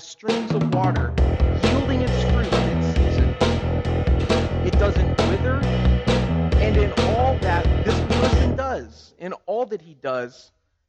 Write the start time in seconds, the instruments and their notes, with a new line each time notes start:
0.28 snare
0.50 high tom
0.61 high tom
0.73 mid tom
0.84 mid tom
0.96 floor tom
1.18 fingered electric bass E1, kick, crash
1.39 fingered electric bass E1, kick
1.63 fingered electric bass E1, snare, crash
1.84 fingered electric bass E1
2.06 fingered electric bass B1, crash
2.30 kick
2.43 snare
2.51 fingered electric bass B1, snare, crash
2.73 fingered electric bass E2
2.96 fingered electric bass E1, kick, crash
3.18 kick
3.40 fingered electric bass E1, snare, crash
3.62 fingered electric bass E1
3.85 fingered electric bass E1, crash
4.07 fingered electric bass E1, kick
4.19 snare
4.29 fingered electric bass E1, snare, crash
4.50 fingered electric bass E1
4.72 fingered electric bass E1, kick, crash
4.96 fingered electric bass E1, kick
5.18 fingered electric bass E1, snare, crash
5.38 fingered electric bass E1
5.61 fingered electric bass B1, crash
5.85 kick
6.07 fingered electric bass B1, snare, crash
6.29 fingered electric bass E2
6.52 fingered electric bass E1, kick, crash
6.75 kick
6.97 fingered electric bass E1, snare, crash
7.18 fingered electric bass E1
7.41 fingered electric bass E1, crash
7.65 fingered electric bass E1, kick
7.86 fingered electric bass E1, snare
8.09 fingered electric bass E1, snare
8.22 snare
8.32 fingered electric bass E1, kick, floor tom, crash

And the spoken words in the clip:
streams of water, yielding its fruit in its season. It doesn't wither, and in all that this person does, in all that he does,